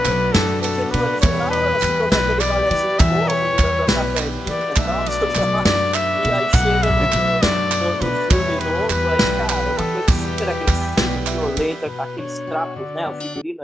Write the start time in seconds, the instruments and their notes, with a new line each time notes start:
Already playing: felt piano B1 B2 F#3 B3 D4 A4 B4, harmonium D4 F#4 B4 A5, trumpet B4
0.04 upright bass B1, steel-string acoustic guitar F#3 A3 D4 F#4, clap, ride, tambourine
0.19 tambourine
0.32 upright bass F#2, steel-string acoustic guitar B2 F#3 A3 D4 F#4, trumpet A4, snare, ride
0.50 clap
0.62 trumpet A4, ride, tambourine
0.91 upright bass B2, steel-string acoustic guitar D4 F#4, trumpet B4, ride
0.96 steel-string acoustic guitar A3
1.21 steel-string acoustic guitar E2 B2 E3 G3 B3 G4, upright bass E2, felt piano E2 E3 G3 B3 E4 B4 E5, trumpet C#5, kick, clap, ride, tambourine
1.25 harmonium G4 E5 B5
1.50 trumpet B4, ride
1.66 tambourine
1.81 upright bass E2, steel-string acoustic guitar E3 G3 B3 G4, clap, ride, tambourine
2.11 upright bass B1, steel-string acoustic guitar E2 B2 E3 G3 B3 G4, trumpet B4, snare, ride
2.27 clap
2.39 trumpet D5, clap, ride, tambourine
2.69 upright bass E3, steel-string acoustic guitar E3 G3 B3 G4, ride
2.98 steel-string acoustic guitar E2 B2 E3 G3 B3 G4, felt piano E2 E3, upright bass E2, trumpet E5, kick, clap, ride, tambourine
3.28 trumpet C#5, ride
3.58 upright bass E2, steel-string acoustic guitar E3 G3 B3 G4, kick, clap, ride, tambourine
3.88 upright bass B1, steel-string acoustic guitar E2 B2 E3 G3 B3 G4, trumpet B4, snare, clap, ride, tambourine
4.17 clap, ride, tambourine
4.32 tambourine
4.47 upright bass E3, steel-string acoustic guitar E3 G3 B3 G4, trumpet D5, ride, tambourine
4.62 clap
4.75 upright bass B1, felt piano B1 B2 F#3 B3 D4 A4 D5, steel-string acoustic guitar B2 F#3 A3 D4 F#4, harmonium F#4 B4 D5 A5, trumpet E5, kick, clap, ride, tambourine
5.06 trumpet D5, ride
5.20 tambourine
5.35 upright bass B1, steel-string acoustic guitar F#3 A3 D4 F#4, clap, ride, tambourine
5.50 tambourine
5.65 upright bass F#2, steel-string acoustic guitar B2 F#3 A3 D4 F#4, trumpet D5, snare, ride
5.94 trumpet E5, clap, ride, tambourine
6.23 upright bass B2, steel-string acoustic guitar A3 D4 F#4, ride
6.53 upright bass B1, felt piano B1 B2, steel-string acoustic guitar B2 F#3 A3 D4 F#4, trumpet F#5, kick, clap, ride, tambourine
6.83 trumpet E5, ride
6.98 tambourine
7.12 upright bass B1, steel-string acoustic guitar F#3 A3 D4 F#4, clap, ride, tambourine
7.28 tambourine
7.42 upright bass F#2, steel-string acoustic guitar B2 F#3 A3 D4 F#4, trumpet D5, snare, ride
7.57 clap
7.72 clap, ride, tambourine
8.01 upright bass B2, steel-string acoustic guitar A3 D4 F#4, trumpet B4, ride
8.30 upright bass E2, felt piano E2 E3 G3 B3 E4 B4 E5, steel-string acoustic guitar E2 B2 E3 G3 B3 G4, harmonium G4 E5 B5, trumpet C#5, kick, clap, ride, tambourine
8.60 trumpet B4, ride
8.75 tambourine
8.89 upright bass E2, steel-string acoustic guitar E3 G3 B3 G4, trumpet B4, clap, ride, tambourine
9.05 tambourine
9.19 upright bass B1, steel-string acoustic guitar E2 B2 E3 G3 B3 G4, snare, ride
9.34 clap
9.49 trumpet B4, clap, ride, tambourine
9.77 upright bass E3, steel-string acoustic guitar B3 G4, trumpet A4, ride
9.82 steel-string acoustic guitar E3 G3
10.08 felt piano E2 E3, upright bass E2, steel-string acoustic guitar E2 B2 E3 G3 B3 G4, trumpet G4, kick, clap, ride, tambourine
10.23 clap
10.38 ride
10.53 tambourine
10.68 upright bass E2, steel-string acoustic guitar E3 G3 B3 G4, kick, clap, ride, tambourine
10.83 clap
10.97 upright bass B1, steel-string acoustic guitar E2 B2 E3 G3 B3 G4, snare, ride
11.12 clap, tambourine
11.27 felt piano E5, clap, ride, tambourine
11.42 clap, tambourine
11.56 upright bass E3, steel-string acoustic guitar E3 G3 B3 G4, ride, tambourine
11.72 clap
11.86 steel-string acoustic guitar B2, trumpet B4
12.17 steel-string acoustic guitar D4, trumpet C#5
12.47 steel-string acoustic guitar F#4
12.76 steel-string acoustic guitar D3, trumpet D5
13.06 steel-string acoustic guitar B3
13.20 steel-string acoustic guitar D4
13.35 steel-string acoustic guitar F#4, trumpet D5